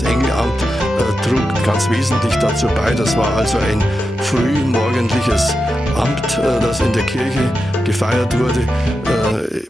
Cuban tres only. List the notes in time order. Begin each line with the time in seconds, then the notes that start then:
0.05 F#4
0.25 G4
0.43 B4
0.62 D5
0.81 C5
1.01 B4
1.19 D4
1.37 G4
1.56 C5
1.75 B4
1.94 C5
2.13 D5
2.31 E5
2.50 F5
2.69 A4
2.88 D5
3.07 F5
3.26 E5
3.44 G5
4.76 B4
4.94 C5
5.13 D5
5.31 E5
5.49 F5
5.68 A4
5.87 D5
6.05 F5
6.24 E5
6.81 C5
7.00 B4
9.06 D5
9.25 C5